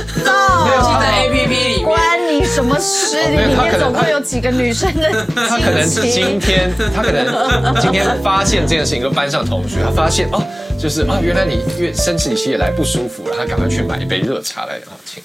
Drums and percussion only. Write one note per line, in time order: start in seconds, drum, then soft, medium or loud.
0.06 closed hi-hat soft
0.17 snare loud
0.37 closed hi-hat soft
0.48 kick medium
0.48 closed hi-hat medium
0.70 closed hi-hat soft
0.80 kick loud
0.80 closed hi-hat medium
1.13 closed hi-hat medium
1.33 kick medium
1.33 closed hi-hat soft
1.46 snare loud
1.76 kick medium
1.76 closed hi-hat medium
1.97 kick medium
1.97 closed hi-hat soft
2.09 closed hi-hat medium
2.40 kick medium
2.40 closed hi-hat medium
2.62 closed hi-hat soft
2.73 snare loud
2.93 closed hi-hat soft
3.04 closed hi-hat medium
3.26 closed hi-hat soft
3.36 kick loud
3.36 closed hi-hat medium
3.68 closed hi-hat medium
3.89 closed hi-hat soft
4.01 snare loud
4.32 closed hi-hat medium
4.53 closed hi-hat soft
4.64 closed hi-hat medium
4.85 kick medium
4.85 closed hi-hat soft
4.96 kick medium
4.96 closed hi-hat medium
5.17 closed hi-hat soft
5.29 snare loud
5.49 closed hi-hat soft
5.60 kick medium
5.60 closed hi-hat medium
5.81 closed hi-hat medium
5.91 closed hi-hat medium
6.24 closed hi-hat medium
6.44 kick medium
6.44 closed hi-hat soft
6.57 snare loud
6.76 closed hi-hat soft
6.87 kick medium
6.87 closed hi-hat medium
7.08 kick medium
7.08 closed hi-hat soft
7.20 closed hi-hat medium
7.40 closed hi-hat soft
7.51 kick medium
7.51 closed hi-hat medium
7.73 closed hi-hat soft
7.83 snare loud
8.04 closed hi-hat soft
8.15 closed hi-hat medium
8.36 closed hi-hat medium
8.47 kick loud
8.47 closed hi-hat medium
8.79 closed hi-hat medium
8.99 closed hi-hat soft
9.12 snare loud
9.31 closed hi-hat soft
9.42 closed hi-hat medium
9.63 closed hi-hat soft
9.74 closed hi-hat medium
9.95 kick medium
10.06 kick medium
10.06 closed hi-hat medium
10.28 closed hi-hat soft
10.39 snare loud
10.59 closed hi-hat soft
10.70 kick medium
10.70 closed hi-hat medium
10.91 closed hi-hat medium
11.02 kick loud
11.02 crash medium
11.23 closed hi-hat soft
11.34 closed hi-hat medium
11.55 kick medium
11.55 closed hi-hat soft
11.67 snare loud
11.98 kick medium
11.98 closed hi-hat medium
12.19 kick medium
12.19 closed hi-hat soft
12.30 closed hi-hat medium
12.62 kick medium
12.62 closed hi-hat medium
12.83 closed hi-hat soft
12.95 snare loud
13.15 closed hi-hat soft
13.26 closed hi-hat medium
13.47 closed hi-hat medium
13.58 kick loud
13.58 closed hi-hat medium
13.89 closed hi-hat medium
14.10 closed hi-hat soft
14.22 snare loud